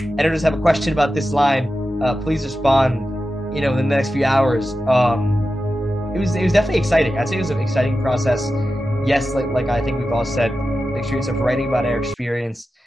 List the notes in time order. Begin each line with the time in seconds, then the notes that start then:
Already playing: G#1 G#2 G#3 D#4
0.08 G#4
5.82 C#4 C#5
9.55 C#5